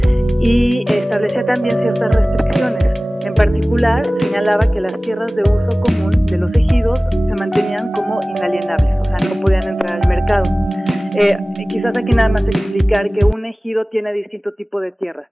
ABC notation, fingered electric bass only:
X:1
M:4/4
L:1/16
Q:"Swing 16ths" 1/4=72
K:Edor
V:1 name="Fingered electric bass" clef=bass
E,,,3 z6 z F,,,2 z4 | D,,3 z6 z F,,2 =F,,3 _E,, | E,,,3 z6 z F,,,2 z4 | E,,,3 z6 z G,,,2 z3 ^D,,, |]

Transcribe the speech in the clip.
y establecía también ciertas restricciones. En particular, señalaba que las tierras de uso común de los ejidos se mantenían como inalienables, o sea, no podían entrar al mercado. Eh, quizás aquí nada más explicar que un ejido tiene distinto tipo de tierras.